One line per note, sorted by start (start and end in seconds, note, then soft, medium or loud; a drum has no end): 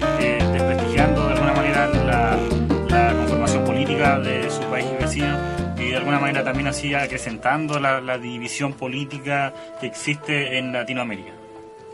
0.00 0.34 A#1 medium
0.00 0.33 D3 medium
0.00 0.33 D4 medium
0.00 0.20 D#4 loud
0.00 0.33 D5 medium
0.00 high conga soft
0.00 high timbale medium
0.00 maracas soft
0.20 0.42 D4 medium
0.20 high bongo medium
0.20 high conga medium
0.20 short guiro medium
0.20 maracas medium
0.40 0.93 F2 medium
0.40 0.71 F3 medium
0.40 0.59 C4 medium
0.40 0.72 F4 medium
0.40 0.72 A4 medium
0.40 high conga soft
0.40 high timbale medium
0.40 short guiro medium
0.40 maracas soft
0.59 0.81 C4 medium
0.59 high bongo medium
0.59 high conga soft
0.59 long guiro medium
0.59 maracas medium
0.78 0.94 F3 medium
0.78 0.98 A#3 medium
0.78 0.94 F4 medium
0.78 0.94 A4 medium
0.78 high conga soft
0.78 high timbale medium
0.78 maracas soft
0.97 1.87 A#1 medium
0.97 1.29 D3 medium
0.97 1.20 C4 medium
0.97 1.29 D4 medium
0.97 1.29 D5 medium
0.97 high bongo medium
0.97 low bongo medium
0.97 high conga medium
0.97 high timbale medium
0.97 low timbale medium
0.97 short guiro medium
0.97 maracas medium
1.16 1.75 D#4 loud
1.16 high conga medium
1.16 short guiro medium
1.16 maracas soft
1.35 1.51 D3 medium
1.35 1.51 D4 medium
1.35 1.52 D5 medium
1.35 high bongo medium
1.35 high conga soft
1.35 high timbale medium
1.35 long guiro medium
1.35 maracas medium
1.54 1.86 F3 medium
1.54 1.86 F4 medium
1.54 1.86 A4 medium
1.54 high bongo soft
1.54 high conga soft
1.54 high timbale medium
1.54 maracas soft
1.73 1.97 D4 medium
1.73 high bongo medium
1.73 high conga medium
1.73 short guiro medium
1.73 maracas medium
1.93 2.47 A#1 medium
1.93 2.24 D3 medium
1.93 2.14 C4 medium
1.93 2.25 D4 medium
1.93 2.25 D5 medium
1.93 high bongo soft
1.93 high timbale medium
1.93 short guiro medium
1.93 maracas soft
2.12 2.68 A#3 medium
2.12 high bongo medium
2.12 high conga soft
2.12 long guiro medium
2.12 maracas medium
2.31 2.63 F3 medium
2.31 2.63 F4 medium
2.31 2.63 G#4 medium
2.31 high bongo medium
2.31 high conga soft
2.31 low timbale medium
2.31 maracas soft
2.50 2.85 D#2 medium
2.50 high bongo medium
2.50 high conga medium
2.50 short guiro medium
2.50 maracas medium
2.69 2.85 G3 medium
2.69 2.86 G4 medium
2.69 2.86 A#4 medium
2.69 low bongo medium
2.69 low timbale medium
2.69 short guiro medium
2.69 maracas soft
2.89 3.43 D#2 medium
2.89 3.07 F3 loud
2.89 3.09 F4 loud
2.89 high bongo medium
2.89 high conga soft
2.89 high timbale medium
2.89 long guiro medium
2.89 maracas medium
3.08 3.30 D#3 medium
3.08 3.39 G3 medium
3.08 3.31 D#4 medium
3.08 3.40 G4 medium
3.08 3.40 A#4 medium
3.08 high conga soft
3.08 high timbale medium
3.08 maracas soft
3.27 3.48 D3 medium
3.27 3.51 D4 medium
3.27 high bongo medium
3.27 high conga medium
3.27 short guiro medium
3.27 maracas medium
3.46 4.00 G2 medium
3.46 3.85 C3 medium
3.46 3.78 D#3 medium
3.46 3.86 C4 loud
3.46 3.78 D#4 medium
3.46 3.78 D#5 medium
3.46 high conga soft
3.46 high timbale medium
3.46 short guiro medium
3.46 maracas soft
3.66 high bongo medium
3.66 high conga soft
3.66 long guiro medium
3.66 maracas medium
3.85 4.03 A#2 medium
3.85 4.01 G3 medium
3.85 4.04 A#3 medium
3.85 4.01 G4 medium
3.85 4.01 A#4 medium
3.85 high conga soft
3.85 high timbale medium
3.85 maracas soft
4.04 4.38 G2 medium
4.04 4.14 C3 medium
4.04 4.36 D#3 medium
4.04 4.14 C4 medium
4.04 4.36 D#4 medium
4.04 4.36 D#5 medium
4.04 high bongo medium
4.04 low bongo medium
4.04 high conga medium
4.04 high timbale medium
4.04 short guiro medium
4.04 maracas medium
4.23 4.83 A2 medium
4.23 4.85 A3 medium
4.23 high conga medium
4.23 short guiro medium
4.23 maracas soft
4.42 4.73 D3 medium
4.42 4.74 D4 medium
4.42 4.74 D5 medium
4.42 high bongo medium
4.42 high conga soft
4.42 high timbale medium
4.42 long guiro medium
4.42 maracas medium
4.61 high bongo soft
4.61 high conga soft
4.61 high timbale medium
4.61 maracas soft
4.80 5.00 C3 medium
4.80 5.12 F3 medium
4.80 5.01 C4 medium
4.80 5.12 F4 medium
4.80 5.12 G4 medium
4.80 high bongo medium
4.80 high conga medium
4.80 short guiro medium
4.80 maracas medium
4.99 5.54 D2 medium
4.99 5.10 D#3 medium
4.99 5.10 D#4 medium
4.99 high bongo soft
4.99 high timbale medium
4.99 short guiro medium
4.99 maracas soft
5.19 5.35 D3 medium
5.19 5.74 F3 medium
5.19 5.35 D4 medium
5.19 5.74 F4 loud
5.19 5.35 D5 medium
5.19 high bongo medium
5.19 high conga soft
5.19 high timbale medium
5.19 long guiro medium
5.19 maracas medium
5.38 5.70 D3 medium
5.38 5.70 D4 medium
5.38 5.70 D5 medium
5.38 high conga soft
5.38 maracas soft
5.57 5.92 F2 medium
5.57 high bongo medium
5.57 low bongo medium
5.57 high conga medium
5.57 high timbale medium
5.57 low timbale medium
5.57 short guiro medium
5.57 maracas medium
5.77 6.09 D#3 medium
5.77 6.09 D#4 medium
5.77 6.09 D#5 medium
5.77 high bongo soft
5.77 high conga medium
5.77 high timbale medium
5.77 short guiro medium
5.77 maracas soft
5.95 6.17 F3 medium
5.95 6.19 F4 loud
5.95 high bongo medium
5.95 high conga soft
5.95 high timbale medium
5.95 long guiro medium
5.95 maracas medium
6.15 6.54 D#3 medium
6.15 6.47 A3 medium
6.15 6.54 D#4 medium
6.15 6.47 A4 medium
6.15 6.47 C5 medium
6.15 high conga soft
6.15 high timbale medium
6.15 maracas soft
6.34 high bongo medium
6.34 high conga medium
6.34 short guiro medium
6.34 maracas medium
6.53 7.07 C2 medium
6.53 6.90 D3 medium
6.53 6.85 F3 medium
6.53 6.90 D4 medium
6.53 6.86 F4 medium
6.53 6.86 D5 medium
6.53 high conga soft
6.53 high timbale medium
6.53 short guiro medium
6.53 maracas soft
6.72 high bongo medium
6.72 high conga soft
6.72 long guiro medium
6.72 maracas medium
6.91 7.13 C3 medium
6.91 7.08 A3 medium
6.91 7.15 C4 medium
6.91 7.08 A4 medium
6.91 7.08 C5 medium
6.91 high conga soft
6.91 high timbale medium
6.91 maracas soft
7.11 7.45 B1 medium
7.11 7.33 A#2 medium
7.11 7.43 D#3 medium
7.11 7.33 A#3 medium
7.11 7.43 D#4 medium
7.11 7.44 D#5 medium
7.11 high bongo medium
7.11 low bongo medium
7.11 high conga medium
7.11 high timbale medium
7.11 short guiro medium
7.11 maracas medium
7.30 8.85 B2 medium
7.30 8.85 B3 medium
7.30 high conga medium
7.30 short guiro medium
7.30 maracas soft
7.49 7.81 D#3 medium
7.49 7.82 D#4 medium
7.49 7.82 D#5 medium
7.49 high bongo medium
7.49 high conga soft
7.49 high timbale medium
7.49 long guiro medium
7.49 maracas medium
7.68 high bongo soft
7.68 high conga soft
7.68 high timbale medium
7.68 maracas soft
7.87 8.19 F#3 medium
7.87 8.20 F#4 medium
7.87 8.20 A4 medium
7.87 high bongo medium
7.87 high conga medium
7.87 short guiro medium
7.87 maracas medium
8.07 8.61 F#2 medium
8.07 high bongo soft
8.07 high conga medium
8.07 high timbale medium
8.07 short guiro medium
8.07 maracas soft
8.20 high timbale medium
8.26 8.42 D#3 medium
8.26 8.42 D#4 medium
8.26 8.42 D#5 medium
8.26 high bongo medium
8.26 long guiro medium
8.26 maracas medium
8.34 high timbale medium
8.46 8.77 D#3 medium
8.46 8.77 D#4 medium
8.46 8.77 D#5 medium
8.46 low conga medium
8.46 maracas soft
8.59 low timbale medium
8.65 8.99 B1 medium
8.65 high bongo medium
8.65 low bongo medium
8.65 low conga medium
8.65 short guiro medium
8.65 maracas medium
8.72 low timbale medium
8.83 8.99 D#3 medium
8.83 8.99 D#4 medium
8.83 9.00 D#5 medium
8.83 high bongo soft
8.83 low conga medium
8.83 low timbale medium
8.83 short guiro medium
8.83 maracas soft
8.98 low timbale medium